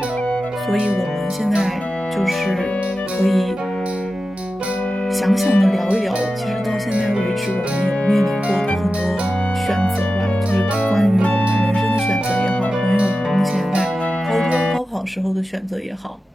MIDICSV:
0, 0, Header, 1, 6, 480
1, 0, Start_track
1, 0, Key_signature, 2, "minor"
1, 0, Tempo, 510204
1, 30, Time_signature, 3, 2, 24, 8
1, 5790, Tempo, 506329
1, 13974, End_track
2, 0, Start_track
2, 0, Title_t, "Recorder"
2, 0, Program_c, 0, 74
2, 28, Note_on_c, 0, 78, 85
2, 87, Note_on_c, 0, 76, 66
2, 101, Note_off_c, 0, 78, 0
2, 162, Note_on_c, 0, 79, 71
2, 177, Note_off_c, 0, 76, 0
2, 193, Note_on_c, 0, 78, 77
2, 203, Note_off_c, 0, 79, 0
2, 389, Note_off_c, 0, 78, 0
2, 404, Note_on_c, 0, 76, 72
2, 455, Note_off_c, 0, 76, 0
2, 514, Note_on_c, 0, 74, 77
2, 1213, Note_off_c, 0, 74, 0
2, 1457, Note_on_c, 0, 76, 87
2, 1514, Note_off_c, 0, 76, 0
2, 1700, Note_on_c, 0, 76, 80
2, 2169, Note_off_c, 0, 76, 0
2, 2176, Note_on_c, 0, 74, 79
2, 2402, Note_off_c, 0, 74, 0
2, 2408, Note_on_c, 0, 73, 76
2, 2767, Note_off_c, 0, 73, 0
2, 2785, Note_on_c, 0, 74, 76
2, 2901, Note_off_c, 0, 74, 0
2, 2906, Note_on_c, 0, 73, 74
2, 3260, Note_off_c, 0, 73, 0
2, 3271, Note_on_c, 0, 71, 60
2, 3324, Note_off_c, 0, 71, 0
2, 3376, Note_on_c, 0, 70, 59
2, 3857, Note_off_c, 0, 70, 0
2, 4350, Note_on_c, 0, 71, 88
2, 5032, Note_off_c, 0, 71, 0
2, 5069, Note_on_c, 0, 74, 99
2, 5300, Note_on_c, 0, 76, 97
2, 5314, Note_off_c, 0, 74, 0
2, 5769, Note_off_c, 0, 76, 0
2, 5774, Note_on_c, 0, 75, 89
2, 6013, Note_off_c, 0, 75, 0
2, 6019, Note_on_c, 0, 77, 77
2, 6063, Note_on_c, 0, 76, 84
2, 6073, Note_off_c, 0, 77, 0
2, 6252, Note_off_c, 0, 76, 0
2, 6258, Note_on_c, 0, 75, 87
2, 6497, Note_on_c, 0, 73, 98
2, 6511, Note_off_c, 0, 75, 0
2, 6733, Note_off_c, 0, 73, 0
2, 6739, Note_on_c, 0, 71, 91
2, 7225, Note_on_c, 0, 73, 91
2, 7239, Note_off_c, 0, 71, 0
2, 7931, Note_off_c, 0, 73, 0
2, 7936, Note_on_c, 0, 77, 106
2, 8174, Note_off_c, 0, 77, 0
2, 8180, Note_on_c, 0, 79, 107
2, 8237, Note_off_c, 0, 79, 0
2, 8434, Note_on_c, 0, 75, 94
2, 8676, Note_on_c, 0, 78, 108
2, 8691, Note_off_c, 0, 75, 0
2, 9413, Note_on_c, 0, 74, 111
2, 9428, Note_off_c, 0, 78, 0
2, 9649, Note_off_c, 0, 74, 0
2, 9649, Note_on_c, 0, 74, 86
2, 9688, Note_on_c, 0, 73, 93
2, 9698, Note_off_c, 0, 74, 0
2, 9881, Note_off_c, 0, 73, 0
2, 9886, Note_on_c, 0, 75, 99
2, 9917, Note_on_c, 0, 74, 107
2, 9927, Note_off_c, 0, 75, 0
2, 10131, Note_on_c, 0, 76, 114
2, 10145, Note_off_c, 0, 74, 0
2, 10432, Note_off_c, 0, 76, 0
2, 10609, Note_on_c, 0, 81, 114
2, 11047, Note_off_c, 0, 81, 0
2, 11084, Note_on_c, 0, 81, 113
2, 11322, Note_on_c, 0, 79, 112
2, 11336, Note_off_c, 0, 81, 0
2, 11552, Note_off_c, 0, 79, 0
2, 11557, Note_on_c, 0, 78, 121
2, 11905, Note_off_c, 0, 78, 0
2, 11920, Note_on_c, 0, 76, 93
2, 12021, Note_off_c, 0, 76, 0
2, 12027, Note_on_c, 0, 74, 100
2, 12732, Note_off_c, 0, 74, 0
2, 12992, Note_on_c, 0, 77, 97
2, 13024, Note_on_c, 0, 76, 106
2, 13034, Note_off_c, 0, 77, 0
2, 13213, Note_off_c, 0, 76, 0
2, 13223, Note_on_c, 0, 76, 100
2, 13460, Note_off_c, 0, 76, 0
2, 13472, Note_on_c, 0, 74, 93
2, 13516, Note_on_c, 0, 73, 102
2, 13525, Note_off_c, 0, 74, 0
2, 13698, Note_off_c, 0, 73, 0
2, 13704, Note_on_c, 0, 75, 91
2, 13749, Note_on_c, 0, 74, 99
2, 13758, Note_off_c, 0, 75, 0
2, 13941, Note_off_c, 0, 74, 0
2, 13974, End_track
3, 0, Start_track
3, 0, Title_t, "Lute"
3, 0, Program_c, 1, 24
3, 11, Note_on_c, 1, 59, 47
3, 19, Note_on_c, 1, 71, 49
3, 32, Note_on_c, 1, 47, 49
3, 477, Note_off_c, 1, 59, 0
3, 488, Note_off_c, 1, 71, 0
3, 488, Note_on_c, 1, 59, 48
3, 498, Note_on_c, 1, 71, 48
3, 949, Note_off_c, 1, 47, 0
3, 988, Note_on_c, 1, 50, 51
3, 1424, Note_off_c, 1, 59, 0
3, 1426, Note_off_c, 1, 50, 0
3, 1429, Note_off_c, 1, 71, 0
3, 1439, Note_on_c, 1, 59, 47
3, 1450, Note_on_c, 1, 71, 45
3, 1463, Note_on_c, 1, 52, 48
3, 2381, Note_off_c, 1, 52, 0
3, 2413, Note_on_c, 1, 55, 43
3, 2851, Note_off_c, 1, 59, 0
3, 2856, Note_off_c, 1, 71, 0
3, 2860, Note_off_c, 1, 55, 0
3, 2869, Note_on_c, 1, 59, 44
3, 2880, Note_on_c, 1, 66, 43
3, 2895, Note_on_c, 1, 54, 50
3, 3345, Note_off_c, 1, 54, 0
3, 3353, Note_off_c, 1, 59, 0
3, 3357, Note_on_c, 1, 61, 41
3, 3358, Note_off_c, 1, 66, 0
3, 3369, Note_on_c, 1, 66, 42
3, 3383, Note_on_c, 1, 54, 45
3, 4125, Note_off_c, 1, 54, 0
3, 4310, Note_off_c, 1, 61, 0
3, 4316, Note_off_c, 1, 66, 0
3, 4326, Note_on_c, 1, 59, 49
3, 4336, Note_on_c, 1, 71, 51
3, 4350, Note_on_c, 1, 55, 57
3, 5736, Note_off_c, 1, 59, 0
3, 5742, Note_off_c, 1, 71, 0
3, 5748, Note_off_c, 1, 55, 0
3, 5761, Note_on_c, 1, 59, 55
3, 5774, Note_on_c, 1, 69, 55
3, 5782, Note_on_c, 1, 47, 61
3, 6707, Note_off_c, 1, 59, 0
3, 6714, Note_off_c, 1, 69, 0
3, 6730, Note_on_c, 1, 59, 48
3, 6743, Note_on_c, 1, 69, 51
3, 7190, Note_off_c, 1, 47, 0
3, 7190, Note_off_c, 1, 59, 0
3, 7193, Note_on_c, 1, 61, 55
3, 7204, Note_on_c, 1, 68, 52
3, 7213, Note_off_c, 1, 69, 0
3, 7217, Note_on_c, 1, 49, 61
3, 8148, Note_off_c, 1, 49, 0
3, 8185, Note_on_c, 1, 41, 57
3, 8617, Note_off_c, 1, 61, 0
3, 8622, Note_off_c, 1, 68, 0
3, 8632, Note_off_c, 1, 41, 0
3, 8649, Note_on_c, 1, 61, 59
3, 8657, Note_on_c, 1, 71, 57
3, 8670, Note_on_c, 1, 42, 66
3, 9114, Note_off_c, 1, 42, 0
3, 9115, Note_off_c, 1, 61, 0
3, 9117, Note_on_c, 1, 58, 53
3, 9126, Note_on_c, 1, 61, 53
3, 9131, Note_off_c, 1, 71, 0
3, 9137, Note_on_c, 1, 73, 56
3, 9152, Note_on_c, 1, 42, 61
3, 9594, Note_off_c, 1, 42, 0
3, 9626, Note_on_c, 1, 43, 63
3, 10064, Note_off_c, 1, 58, 0
3, 10069, Note_off_c, 1, 61, 0
3, 10070, Note_off_c, 1, 43, 0
3, 10074, Note_off_c, 1, 73, 0
3, 10078, Note_on_c, 1, 57, 56
3, 10088, Note_on_c, 1, 61, 64
3, 10103, Note_on_c, 1, 73, 58
3, 10117, Note_on_c, 1, 45, 71
3, 10548, Note_off_c, 1, 57, 0
3, 10559, Note_on_c, 1, 57, 58
3, 10564, Note_off_c, 1, 61, 0
3, 10571, Note_off_c, 1, 73, 0
3, 10576, Note_on_c, 1, 61, 60
3, 10586, Note_on_c, 1, 73, 58
3, 11505, Note_off_c, 1, 57, 0
3, 11514, Note_off_c, 1, 61, 0
3, 11515, Note_off_c, 1, 45, 0
3, 11519, Note_off_c, 1, 73, 0
3, 11530, Note_on_c, 1, 62, 62
3, 11546, Note_on_c, 1, 71, 60
3, 11555, Note_on_c, 1, 47, 71
3, 11998, Note_off_c, 1, 62, 0
3, 12009, Note_on_c, 1, 62, 58
3, 12011, Note_off_c, 1, 71, 0
3, 12021, Note_on_c, 1, 71, 54
3, 12471, Note_off_c, 1, 47, 0
3, 12514, Note_on_c, 1, 50, 62
3, 12948, Note_off_c, 1, 62, 0
3, 12953, Note_off_c, 1, 50, 0
3, 12954, Note_off_c, 1, 71, 0
3, 12969, Note_on_c, 1, 59, 62
3, 12986, Note_on_c, 1, 71, 58
3, 12994, Note_on_c, 1, 52, 62
3, 13974, Note_off_c, 1, 52, 0
3, 13974, Note_off_c, 1, 59, 0
3, 13974, Note_off_c, 1, 71, 0
3, 13974, End_track
4, 0, Start_track
4, 0, Title_t, "Trombone"
4, 0, Program_c, 2, 57
4, 21, Note_on_c, 2, 59, 59
4, 497, Note_off_c, 2, 59, 0
4, 502, Note_on_c, 2, 59, 59
4, 1441, Note_off_c, 2, 59, 0
4, 1462, Note_on_c, 2, 59, 69
4, 2871, Note_off_c, 2, 59, 0
4, 2890, Note_on_c, 2, 59, 61
4, 3379, Note_on_c, 2, 61, 50
4, 3393, Note_off_c, 2, 59, 0
4, 3819, Note_off_c, 2, 61, 0
4, 3866, Note_on_c, 2, 61, 54
4, 4093, Note_off_c, 2, 61, 0
4, 4104, Note_on_c, 2, 66, 56
4, 4339, Note_off_c, 2, 66, 0
4, 4345, Note_on_c, 2, 59, 66
4, 5623, Note_off_c, 2, 59, 0
4, 5783, Note_on_c, 2, 57, 70
4, 6728, Note_off_c, 2, 57, 0
4, 6743, Note_on_c, 2, 57, 65
4, 7218, Note_off_c, 2, 57, 0
4, 7226, Note_on_c, 2, 56, 83
4, 8642, Note_off_c, 2, 56, 0
4, 8666, Note_on_c, 2, 59, 78
4, 9141, Note_off_c, 2, 59, 0
4, 9147, Note_on_c, 2, 58, 71
4, 9620, Note_off_c, 2, 58, 0
4, 9630, Note_on_c, 2, 58, 76
4, 10101, Note_off_c, 2, 58, 0
4, 10116, Note_on_c, 2, 61, 74
4, 10419, Note_off_c, 2, 61, 0
4, 10600, Note_on_c, 2, 61, 80
4, 11042, Note_off_c, 2, 61, 0
4, 11075, Note_on_c, 2, 61, 75
4, 11555, Note_on_c, 2, 59, 79
4, 11569, Note_off_c, 2, 61, 0
4, 12022, Note_off_c, 2, 59, 0
4, 12028, Note_on_c, 2, 59, 79
4, 12968, Note_off_c, 2, 59, 0
4, 12991, Note_on_c, 2, 59, 79
4, 13974, Note_off_c, 2, 59, 0
4, 13974, End_track
5, 0, Start_track
5, 0, Title_t, "Cello"
5, 0, Program_c, 3, 42
5, 42, Note_on_c, 3, 47, 62
5, 995, Note_on_c, 3, 50, 58
5, 1009, Note_off_c, 3, 47, 0
5, 1459, Note_off_c, 3, 50, 0
5, 1464, Note_on_c, 3, 52, 64
5, 2419, Note_on_c, 3, 55, 55
5, 2434, Note_off_c, 3, 52, 0
5, 2901, Note_off_c, 3, 55, 0
5, 2905, Note_on_c, 3, 54, 56
5, 3378, Note_off_c, 3, 54, 0
5, 3382, Note_on_c, 3, 54, 57
5, 4147, Note_off_c, 3, 54, 0
5, 4356, Note_on_c, 3, 55, 71
5, 5751, Note_off_c, 3, 55, 0
5, 5790, Note_on_c, 3, 47, 73
5, 7204, Note_off_c, 3, 47, 0
5, 7232, Note_on_c, 3, 49, 78
5, 8193, Note_on_c, 3, 41, 67
5, 8207, Note_off_c, 3, 49, 0
5, 8670, Note_off_c, 3, 41, 0
5, 8675, Note_on_c, 3, 42, 75
5, 9145, Note_off_c, 3, 42, 0
5, 9154, Note_on_c, 3, 42, 78
5, 9632, Note_on_c, 3, 43, 75
5, 9647, Note_off_c, 3, 42, 0
5, 10115, Note_on_c, 3, 45, 82
5, 10129, Note_off_c, 3, 43, 0
5, 11547, Note_off_c, 3, 45, 0
5, 11553, Note_on_c, 3, 47, 83
5, 12513, Note_on_c, 3, 50, 69
5, 12528, Note_off_c, 3, 47, 0
5, 12996, Note_on_c, 3, 52, 79
5, 13010, Note_off_c, 3, 50, 0
5, 13974, Note_off_c, 3, 52, 0
5, 13974, End_track
6, 0, Start_track
6, 0, Title_t, "Drums"
6, 27, Note_on_c, 9, 54, 72
6, 121, Note_off_c, 9, 54, 0
6, 745, Note_on_c, 9, 54, 49
6, 839, Note_off_c, 9, 54, 0
6, 1224, Note_on_c, 9, 54, 47
6, 1318, Note_off_c, 9, 54, 0
6, 1460, Note_on_c, 9, 54, 74
6, 1554, Note_off_c, 9, 54, 0
6, 2182, Note_on_c, 9, 54, 45
6, 2276, Note_off_c, 9, 54, 0
6, 2660, Note_on_c, 9, 54, 42
6, 2754, Note_off_c, 9, 54, 0
6, 2901, Note_on_c, 9, 54, 69
6, 2995, Note_off_c, 9, 54, 0
6, 3630, Note_on_c, 9, 54, 43
6, 3724, Note_off_c, 9, 54, 0
6, 4115, Note_on_c, 9, 54, 46
6, 4209, Note_off_c, 9, 54, 0
6, 4355, Note_on_c, 9, 54, 80
6, 4450, Note_off_c, 9, 54, 0
6, 5078, Note_on_c, 9, 54, 54
6, 5172, Note_off_c, 9, 54, 0
6, 5555, Note_on_c, 9, 54, 47
6, 5649, Note_off_c, 9, 54, 0
6, 5791, Note_on_c, 9, 54, 76
6, 5886, Note_off_c, 9, 54, 0
6, 6511, Note_on_c, 9, 54, 52
6, 6606, Note_off_c, 9, 54, 0
6, 6993, Note_on_c, 9, 54, 52
6, 7088, Note_off_c, 9, 54, 0
6, 7228, Note_on_c, 9, 54, 80
6, 7323, Note_off_c, 9, 54, 0
6, 7950, Note_on_c, 9, 54, 52
6, 8045, Note_off_c, 9, 54, 0
6, 8429, Note_on_c, 9, 54, 54
6, 8524, Note_off_c, 9, 54, 0
6, 8669, Note_on_c, 9, 54, 78
6, 8764, Note_off_c, 9, 54, 0
6, 9391, Note_on_c, 9, 54, 57
6, 9485, Note_off_c, 9, 54, 0
6, 9869, Note_on_c, 9, 54, 51
6, 9964, Note_off_c, 9, 54, 0
6, 10106, Note_on_c, 9, 54, 86
6, 10201, Note_off_c, 9, 54, 0
6, 10829, Note_on_c, 9, 54, 53
6, 10924, Note_off_c, 9, 54, 0
6, 11313, Note_on_c, 9, 54, 49
6, 11408, Note_off_c, 9, 54, 0
6, 11553, Note_on_c, 9, 54, 78
6, 11648, Note_off_c, 9, 54, 0
6, 12270, Note_on_c, 9, 54, 54
6, 12365, Note_off_c, 9, 54, 0
6, 12751, Note_on_c, 9, 54, 54
6, 12846, Note_off_c, 9, 54, 0
6, 12990, Note_on_c, 9, 54, 79
6, 13085, Note_off_c, 9, 54, 0
6, 13716, Note_on_c, 9, 54, 51
6, 13811, Note_off_c, 9, 54, 0
6, 13974, End_track
0, 0, End_of_file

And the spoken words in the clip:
所以，我们现在就是。可以想想的聊一聊，其实到现在为止，我们有面临过的很多选择吧，就是关于我们人生的选择也好，关于我们目前在高中高考时候的选择也好。